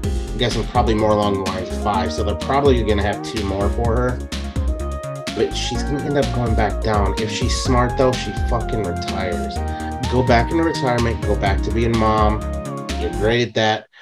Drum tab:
CC |x---------------|----------------|----------------|----------------|
HH |xxxxxxxxxxxxxxox|xxxxxxxxxxxxxxox|xxxxxxxxxxxxxxox|xxxxxxoxxxxxxxox|
CP |------------x---|------------x---|------------x---|------------x---|
SD |----o-------o---|----o-------o---|----o-------o---|----o-------o---|
BD |o-----o---------|------o-------o-|o-----o---------|------o---o---o-|

CC |----------------|----------------|----------------|
HH |xxxxxxxxxxxxxxox|xxxxxxxxxxxxxxox|xxxxxxxxxxxxxxox|
CP |------------x---|------------x---|------------x---|
SD |----o-------o---|----o-------o---|----o-------o---|
BD |o-----o---------|------o-------o-|o-----o---------|